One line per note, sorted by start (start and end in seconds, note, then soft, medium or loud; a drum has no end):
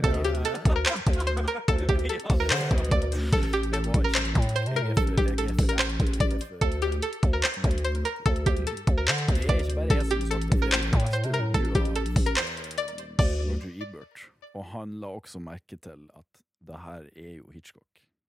0.04 0.43 D2 loud
0.04 0.19 A4 loud
0.04 kick loud
0.04 closed hi-hat medium
0.14 closed hi-hat medium
0.24 0.40 G4 medium
0.24 closed hi-hat medium
0.35 closed hi-hat medium
0.45 0.74 A4 medium
0.45 closed hi-hat medium
0.55 closed hi-hat medium
0.65 0.85 D2 loud
0.65 kick loud
0.65 closed hi-hat medium
0.76 0.84 A#4 medium
0.86 1.25 C5 medium
0.86 clap loud
0.86 closed hi-hat medium
0.96 closed hi-hat medium
1.07 1.46 D2 loud
1.07 kick medium
1.07 closed hi-hat medium
1.13 closed hi-hat medium
1.20 closed hi-hat medium
1.27 1.43 C5 medium
1.27 closed hi-hat medium
1.37 closed hi-hat medium
1.48 1.63 A#4 medium
1.48 closed hi-hat medium
1.68 1.88 D2 loud
1.68 1.84 A4 loud
1.68 kick loud
1.68 closed hi-hat medium
1.78 closed hi-hat medium
1.89 2.08 D2 loud
1.89 2.04 G4 medium
1.89 kick medium
1.89 closed hi-hat medium
1.99 closed hi-hat medium
2.09 2.38 A4 medium
2.09 closed hi-hat medium
2.20 closed hi-hat medium
2.30 2.52 D2 loud
2.30 kick loud
2.30 closed hi-hat medium
2.40 2.48 A#4 medium
2.50 2.70 D3 medium
2.50 2.89 C5 medium
2.50 clap loud
2.50 closed hi-hat medium
2.61 closed hi-hat medium
2.71 2.91 D2 loud
2.71 kick medium
2.71 closed hi-hat medium
2.78 closed hi-hat medium
2.85 closed hi-hat medium
2.91 3.31 D2 loud
2.91 3.30 D5 medium
2.91 kick medium
2.91 closed hi-hat medium
3.02 closed hi-hat medium
3.12 closed hi-hat medium
3.33 3.92 A1 loud
3.33 3.48 A4 loud
3.33 kick loud
3.33 closed hi-hat medium
3.43 closed hi-hat medium
3.53 3.69 G4 loud
3.53 closed hi-hat medium
3.63 closed hi-hat medium
3.73 4.02 A4 medium
3.73 closed hi-hat medium
3.84 closed hi-hat medium
3.94 4.34 A1 loud
3.94 kick loud
3.94 closed hi-hat medium
4.04 4.12 A#4 medium
4.15 4.53 C5 medium
4.15 clap loud
4.15 closed hi-hat medium
4.25 closed hi-hat medium
4.35 4.68 A2 loud
4.35 kick medium
4.35 closed hi-hat medium
4.42 closed hi-hat medium
4.49 closed hi-hat medium
4.56 4.71 C5 medium
4.56 closed hi-hat medium
4.66 4.83 C3 loud
4.66 closed hi-hat medium
4.76 4.92 A#4 medium
4.76 closed hi-hat medium
4.82 4.96 A2 loud
4.97 5.17 A1 loud
4.97 5.13 A4 loud
4.97 kick loud
4.97 closed hi-hat medium
5.07 closed hi-hat medium
5.18 5.50 A1 loud
5.18 5.33 G4 medium
5.18 kick medium
5.18 closed hi-hat medium
5.28 closed hi-hat medium
5.38 5.67 A4 medium
5.38 closed hi-hat loud
5.48 5.58 A#1 loud
5.48 closed hi-hat medium
5.59 5.98 A1 loud
5.59 kick medium
5.59 closed hi-hat soft
5.59 open hi-hat medium
5.69 5.77 A#4 medium
5.69 closed hi-hat medium
5.79 6.18 C5 loud
5.79 clap loud
5.79 closed hi-hat medium
5.90 closed hi-hat medium
6.00 6.19 A1 loud
6.00 kick medium
6.00 closed hi-hat soft
6.07 closed hi-hat medium
6.13 closed hi-hat medium
6.20 6.40 A1 loud
6.20 6.59 D5 medium
6.20 kick medium
6.20 closed hi-hat medium
6.31 closed hi-hat medium
6.41 closed hi-hat medium
6.61 7.01 D2 loud
6.61 6.77 A4 loud
6.61 kick loud
6.61 closed hi-hat medium
6.72 closed hi-hat medium
6.82 6.98 G4 medium
6.82 closed hi-hat medium
6.92 closed hi-hat medium
7.02 7.32 A4 medium
7.02 closed hi-hat medium
7.13 closed hi-hat medium
7.23 7.43 D2 loud
7.23 kick loud
7.23 closed hi-hat medium
7.33 7.41 A#4 medium
7.43 7.82 C5 medium
7.43 clap loud
7.43 closed hi-hat medium
7.54 closed hi-hat medium
7.64 8.04 D2 loud
7.64 kick medium
7.64 closed hi-hat medium
7.71 closed hi-hat medium
7.78 closed hi-hat medium
7.84 8.00 C5 medium
7.84 closed hi-hat medium
7.95 closed hi-hat medium
8.05 8.21 A#4 medium
8.05 closed hi-hat medium
8.26 8.45 D2 loud
8.26 8.41 A4 loud
8.26 kick loud
8.26 closed hi-hat medium
8.36 closed hi-hat medium
8.46 8.66 D2 loud
8.46 8.62 G4 medium
8.46 kick medium
8.46 closed hi-hat medium
8.57 closed hi-hat medium
8.67 8.96 A4 medium
8.67 closed hi-hat medium
8.77 closed hi-hat medium
8.87 9.09 D2 loud
8.87 kick loud
8.87 closed hi-hat medium
8.98 9.05 A#4 medium
9.08 9.27 D3 medium
9.08 9.47 C5 medium
9.08 clap loud
9.08 closed hi-hat medium
9.18 closed hi-hat medium
9.28 9.48 D2 loud
9.28 kick medium
9.28 closed hi-hat medium
9.35 closed hi-hat medium
9.42 closed hi-hat medium
9.49 9.88 D2 loud
9.49 9.88 D5 medium
9.49 kick medium
9.49 closed hi-hat medium
9.59 closed hi-hat medium
9.70 closed hi-hat medium
9.90 10.49 A1 loud
9.90 10.06 A4 loud
9.90 kick loud
9.90 closed hi-hat medium
10.00 closed hi-hat medium
10.11 10.26 G4 loud
10.11 closed hi-hat medium
10.21 closed hi-hat medium
10.31 10.60 A4 medium
10.31 closed hi-hat medium
10.41 closed hi-hat medium
10.52 10.91 A1 loud
10.52 kick loud
10.52 closed hi-hat medium
10.62 10.70 A#4 medium
10.72 11.11 C5 medium
10.72 clap loud
10.72 closed hi-hat medium
10.83 closed hi-hat medium
10.93 11.25 A2 loud
10.93 kick medium
10.93 closed hi-hat medium
11.00 closed hi-hat medium
11.06 closed hi-hat medium
11.13 11.29 C5 medium
11.13 closed hi-hat medium
11.24 11.41 C3 loud
11.24 closed hi-hat medium
11.34 11.49 A#4 medium
11.34 closed hi-hat medium
11.39 11.54 A2 loud
11.54 11.74 A1 loud
11.54 11.70 A4 loud
11.54 kick loud
11.54 closed hi-hat medium
11.65 closed hi-hat medium
11.75 12.07 A1 loud
11.75 11.91 G4 medium
11.75 kick medium
11.75 closed hi-hat medium
11.85 closed hi-hat medium
11.96 12.25 A4 medium
11.96 closed hi-hat medium
12.06 12.16 A#1 loud
12.06 closed hi-hat medium
12.16 12.36 A1 loud
12.16 kick loud
12.16 closed hi-hat soft
12.16 open hi-hat medium
12.26 12.34 A#4 medium
12.26 closed hi-hat medium
12.37 12.75 C5 loud
12.37 clap loud
12.37 closed hi-hat medium
12.47 closed hi-hat medium
12.57 closed hi-hat soft
12.64 closed hi-hat medium
12.71 closed hi-hat medium
12.78 13.17 D5 medium
12.78 closed hi-hat medium
12.88 closed hi-hat medium
12.98 closed hi-hat medium
13.19 13.57 D2 loud
13.19 13.38 D5 medium
13.19 kick loud
13.19 crash medium